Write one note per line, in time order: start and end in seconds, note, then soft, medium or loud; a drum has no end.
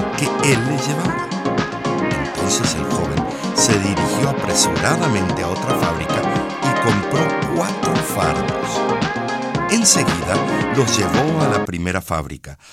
0.00 0.10 C3 medium
0.00 0.10 G#3 medium
0.00 0.10 A#3 medium
0.00 1.03 A#3 medium
0.00 0.11 G4 loud
0.00 1.03 C5 medium
0.00 1.03 G#5 medium
0.13 0.23 A#1 medium
0.13 0.16 C4 medium
0.13 snare soft
0.25 0.43 C3 medium
0.25 0.43 G#3 medium
0.25 0.43 A#3 medium
0.25 0.36 D#4 medium
0.25 0.44 G4 medium
0.25 open hi-hat loud
0.39 0.50 A#1 medium
0.39 0.43 G#4 loud
0.39 0.50 A#4 medium
0.39 closed hi-hat medium
0.52 0.56 G3 medium
0.52 0.68 G#4 medium
0.52 kick loud
0.52 snare loud
0.52 closed hi-hat medium
0.65 0.76 A#2 medium
0.65 1.02 C3 medium
0.65 1.02 A#3 medium
0.65 0.70 C4 medium
0.65 1.02 G#5 medium
0.65 closed hi-hat soft
0.78 0.85 G#4 loud
0.78 open hi-hat loud
0.92 0.99 C4 medium
0.92 open hi-hat medium
1.05 1.16 A#1 medium
1.05 1.16 C#3 medium
1.05 1.16 G#3 medium
1.05 1.17 C4 medium
1.05 3.15 C#4 medium
1.05 1.09 C#4 medium
1.05 3.15 F4 medium
1.05 1.22 F4 medium
1.05 1.17 F4 medium
1.05 kick loud
1.05 closed hi-hat medium
1.05 low conga medium
1.19 1.23 F4 medium
1.19 closed hi-hat soft
1.31 1.42 C#4 medium
1.31 open hi-hat loud
1.31 high conga loud
1.45 1.56 A#1 medium
1.45 1.62 C#3 medium
1.45 1.62 G#3 medium
1.45 1.62 C4 medium
1.45 1.62 F4 loud
1.45 1.49 C#5 loud
1.45 closed hi-hat soft
1.58 1.68 G#4 loud
1.58 kick loud
1.58 snare loud
1.58 closed hi-hat medium
1.72 1.83 A#1 loud
1.72 1.76 F4 medium
1.72 closed hi-hat soft
1.84 1.96 A#1 medium
1.84 2.08 C#3 medium
1.84 2.08 G#3 medium
1.84 2.08 C4 medium
1.84 2.08 F4 medium
1.84 1.92 C#5 loud
1.84 open hi-hat loud
1.84 low conga medium
1.98 2.09 A#1 medium
1.98 2.38 D#4 medium
1.98 2.05 F4 medium
1.98 closed hi-hat soft
1.98 high conga medium
2.11 2.22 C#3 medium
2.11 2.23 G#3 medium
2.11 2.23 C4 medium
2.11 2.18 C#4 loud
2.11 2.23 F4 loud
2.11 kick loud
2.11 closed hi-hat medium
2.25 2.29 F4 medium
2.25 open hi-hat medium
2.37 2.55 C#3 medium
2.37 2.55 G#3 medium
2.37 2.56 C4 medium
2.37 2.48 C#4 medium
2.37 2.56 F4 loud
2.37 open hi-hat loud
2.51 2.61 G#4 medium
2.51 muted fingered electric bass stroke soft
2.51 closed hi-hat soft
2.64 2.78 A#2 medium
2.64 2.71 C#4 medium
2.64 kick loud
2.64 snare loud
2.64 closed hi-hat medium
2.77 2.89 G2 medium
2.77 3.14 C#3 medium
2.77 3.14 G#3 medium
2.77 2.82 C#4 medium
2.77 3.14 G#4 medium
2.77 3.14 C5 medium
2.77 closed hi-hat soft
2.91 3.13 A#1 loud
2.91 2.95 F4 medium
2.91 open hi-hat loud
2.91 low conga medium
3.04 3.08 C#4 medium
3.04 closed hi-hat medium
3.17 3.29 A#1 loud
3.17 3.28 C#3 medium
3.17 3.28 G#3 medium
3.17 5.28 G#3 medium
3.17 3.21 A#3 medium
3.17 3.29 C4 medium
3.17 5.28 C#4 medium
3.17 5.28 D#4 medium
3.17 3.29 D#4 medium
3.17 5.28 C5 medium
3.17 kick loud
3.17 closed hi-hat medium
3.17 low conga medium
3.31 3.35 C#4 medium
3.31 closed hi-hat soft
3.44 3.54 A#3 medium
3.44 open hi-hat loud
3.44 high conga medium
3.57 3.68 A#1 medium
3.57 3.75 C#3 medium
3.57 3.75 G#3 medium
3.57 3.75 C4 medium
3.57 3.75 D#4 loud
3.57 3.62 A#4 loud
3.57 closed hi-hat soft
3.70 3.81 F4 loud
3.70 kick loud
3.70 snare loud
3.70 closed hi-hat medium
3.84 3.95 A#1 loud
3.84 3.88 C#4 medium
3.84 closed hi-hat soft
3.96 4.09 A#1 medium
3.96 4.20 C#3 medium
3.96 4.21 G#3 medium
3.96 4.21 C4 medium
3.96 4.21 D#4 medium
3.96 4.04 A#4 loud
3.96 open hi-hat loud
3.96 low conga medium
4.11 4.21 A#1 medium
4.11 4.17 C#4 medium
4.11 closed hi-hat medium
4.11 high conga medium
4.23 4.35 C#3 medium
4.23 4.35 G#3 medium
4.23 4.30 A#3 loud
4.23 4.35 C4 medium
4.23 4.35 D#4 loud
4.23 kick loud
4.23 closed hi-hat medium
4.37 4.48 A#1 medium
4.37 4.41 C#4 medium
4.37 snare soft
4.49 4.68 C#3 medium
4.49 4.68 G#3 medium
4.49 4.68 C4 medium
4.49 4.68 D#4 medium
4.49 4.60 F4 medium
4.49 open hi-hat loud
4.63 4.75 A#1 medium
4.63 4.67 A#4 loud
4.63 4.74 A#4 medium
4.63 closed hi-hat soft
4.76 4.81 G#3 medium
4.76 4.93 G#4 loud
4.76 kick loud
4.76 snare loud
4.76 closed hi-hat medium
4.90 5.01 A#2 medium
4.90 5.26 C#3 medium
4.90 5.26 G#3 medium
4.90 4.94 C#4 medium
4.90 5.27 F4 medium
4.90 5.27 C5 medium
4.90 closed hi-hat soft
5.03 5.10 A#4 loud
5.03 open hi-hat loud
5.17 5.23 C#4 medium
5.17 open hi-hat medium
5.29 5.41 A#1 loud
5.29 5.41 D#3 medium
5.29 7.40 G3 medium
5.29 5.41 G3 medium
5.29 5.41 C#4 medium
5.29 5.34 D#4 medium
5.29 7.40 F4 medium
5.29 5.41 F4 medium
5.29 7.40 C#5 medium
5.29 kick loud
5.29 closed hi-hat medium
5.29 low conga medium
5.43 5.47 G4 medium
5.43 closed hi-hat soft
5.56 5.66 D#4 medium
5.56 open hi-hat loud
5.56 high conga medium
5.69 5.81 A#1 medium
5.69 5.87 D#3 medium
5.69 5.87 G3 medium
5.69 5.87 C#4 medium
5.69 5.87 F4 loud
5.69 5.74 D#5 loud
5.69 closed hi-hat medium
5.82 5.93 A#4 loud
5.82 kick loud
5.82 snare loud
5.82 closed hi-hat medium
5.96 6.07 A#1 loud
5.96 6.00 G4 medium
5.96 closed hi-hat soft
6.08 6.21 A#1 medium
6.08 6.32 D#3 medium
6.08 6.33 G3 medium
6.08 6.33 C#4 medium
6.08 6.33 F4 medium
6.08 6.16 D#5 loud
6.08 open hi-hat loud
6.08 low conga medium
6.23 6.34 A#1 medium
6.23 6.29 G4 medium
6.23 6.38 G4 medium
6.23 closed hi-hat medium
6.23 high conga medium
6.35 6.47 D#3 medium
6.35 6.47 G3 medium
6.35 6.47 C#4 medium
6.35 6.43 D#4 loud
6.35 6.47 F4 loud
6.35 kick loud
6.35 closed hi-hat medium
6.49 6.53 G4 medium
6.49 open hi-hat medium
6.62 6.80 D#3 medium
6.62 6.80 G3 medium
6.62 6.80 C#4 medium
6.62 7.03 F4 medium
6.62 6.80 F4 loud
6.62 6.73 A#4 medium
6.62 open hi-hat loud
6.76 6.80 D#5 loud
6.76 closed hi-hat medium
6.89 6.93 C#4 medium
6.89 kick loud
6.89 snare loud
6.89 closed hi-hat medium
7.02 7.39 D#3 medium
7.02 7.39 G3 medium
7.02 7.39 C#4 medium
7.02 7.07 G4 medium
7.02 7.39 G4 medium
7.02 closed hi-hat soft
7.15 7.27 A#1 medium
7.15 7.48 A#4 loud
7.15 7.22 D#5 loud
7.15 open hi-hat loud
7.15 low conga medium
7.29 7.36 G4 medium
7.29 closed hi-hat medium
7.42 7.54 A#1 loud
7.42 7.53 C3 medium
7.42 7.46 G#3 medium
7.42 7.53 G#3 medium
7.42 9.52 A#3 medium
7.42 7.54 A#3 medium
7.42 7.54 G4 loud
7.42 9.52 C5 medium
7.42 9.52 G#5 medium
7.42 kick loud
7.42 closed hi-hat medium
7.42 low conga medium
7.56 7.60 C4 medium
7.56 closed hi-hat soft
7.69 7.79 G#3 medium
7.69 open hi-hat loud
7.69 high conga medium
7.82 7.93 A#1 medium
7.82 7.99 C3 loud
7.82 8.00 G#3 medium
7.82 8.00 A#3 medium
7.82 8.00 G4 loud
7.82 7.86 G#4 loud
7.82 closed hi-hat medium
7.95 8.06 D#4 loud
7.95 kick loud
7.95 snare loud
7.95 closed hi-hat medium
8.09 8.20 A#1 loud
8.09 8.13 C4 medium
8.09 closed hi-hat soft
8.21 8.33 A#1 medium
8.21 8.45 C3 medium
8.21 8.45 G#3 medium
8.21 8.45 A#3 medium
8.21 8.46 G4 medium
8.21 8.29 G#4 loud
8.21 open hi-hat loud
8.21 low conga medium
8.36 8.46 A#1 medium
8.36 8.42 C4 medium
8.36 closed hi-hat medium
8.36 high conga medium
8.48 8.60 C3 medium
8.48 8.60 G#3 medium
8.48 8.55 G#3 loud
8.48 8.60 A#3 medium
8.48 8.60 G4 loud
8.48 kick loud
8.48 closed hi-hat medium
8.62 8.73 A#1 medium
8.62 8.66 C4 medium
8.62 snare soft
8.75 8.93 C3 medium
8.75 8.93 G#3 medium
8.75 8.93 A#3 medium
8.75 8.85 D#4 medium
8.75 8.93 G4 loud
8.75 open hi-hat loud
8.88 8.99 A#1 medium
8.88 8.93 G#4 loud
8.88 8.99 A#4 medium
8.88 closed hi-hat medium
9.01 9.06 G3 medium
9.01 9.18 G#4 loud
9.01 kick loud
9.01 snare loud
9.01 closed hi-hat medium
9.15 9.26 A#2 medium
9.15 9.51 C3 medium
9.15 9.52 A#3 medium
9.15 9.19 C4 medium
9.15 9.52 G#5 medium
9.15 closed hi-hat soft
9.28 9.35 G#4 loud
9.28 open hi-hat loud
9.42 9.48 C4 medium
9.42 open hi-hat medium
9.54 9.66 A#1 loud
9.54 9.66 C#3 medium
9.54 9.66 G#3 medium
9.54 9.66 C4 medium
9.54 9.59 C#4 medium
9.54 9.71 F4 medium
9.54 11.65 F4 medium
9.54 9.66 F4 medium
9.54 11.65 C#5 medium
9.54 kick loud
9.54 closed hi-hat medium
9.54 low conga medium
9.69 9.72 F4 medium
9.69 closed hi-hat soft
9.81 9.92 C#4 medium
9.81 open hi-hat loud
9.81 high conga medium
9.95 10.06 A#1 medium
9.95 10.12 C#3 medium
9.95 10.12 G#3 medium
9.95 10.12 C4 medium
9.95 10.12 F4 loud
9.95 9.99 C#5 loud
9.95 closed hi-hat medium
10.07 10.18 G#4 loud
10.07 kick loud
10.07 snare loud
10.07 closed hi-hat medium
10.21 10.32 A#1 loud
10.21 10.25 F4 medium
10.21 closed hi-hat soft
10.34 10.46 A#1 medium
10.34 10.58 C#3 medium
10.34 10.58 G#3 medium
10.34 10.58 C4 medium
10.34 10.58 F4 medium
10.34 10.41 C#5 loud
10.34 snare soft
10.34 open hi-hat loud
10.34 low conga medium
10.48 10.59 A#1 medium
10.48 10.87 D#4 medium
10.48 10.54 F4 medium
10.48 closed hi-hat medium
10.48 high conga medium
10.61 10.72 C#3 medium
10.61 10.72 G#3 medium
10.61 10.72 C4 medium
10.61 10.68 C#4 loud
10.61 10.73 F4 loud
10.61 kick loud
10.61 closed hi-hat medium
10.75 10.78 F4 medium
10.75 open hi-hat medium
10.87 10.99 A#2 medium
10.87 10.98 C#4 loud
10.87 open hi-hat loud
11.01 11.12 C#3 medium
11.01 11.12 G#3 medium
11.01 11.12 C4 medium
11.01 11.07 F4 medium
11.01 11.12 G#4 medium
11.01 closed hi-hat medium
11.14 11.21 C#5 medium
11.14 kick loud
11.14 snare loud
11.14 closed hi-hat medium
11.28 11.41 F2 medium
11.28 11.34 G#3 loud
11.28 closed hi-hat soft
11.40 11.63 G#2 medium
11.40 11.58 C#3 medium
11.40 11.58 G#3 medium
11.40 11.58 C4 medium
11.40 11.51 C#4 medium
11.40 11.59 G#4 medium
11.40 open hi-hat loud
11.40 low conga loud
11.54 11.61 C#5 loud
11.54 closed hi-hat medium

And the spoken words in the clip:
que él le llevara. Entonces el joven se dirigió apresuradamente a otra fábrica y compró cuatro fardos. Enseguida los llevó a la primera fábrica,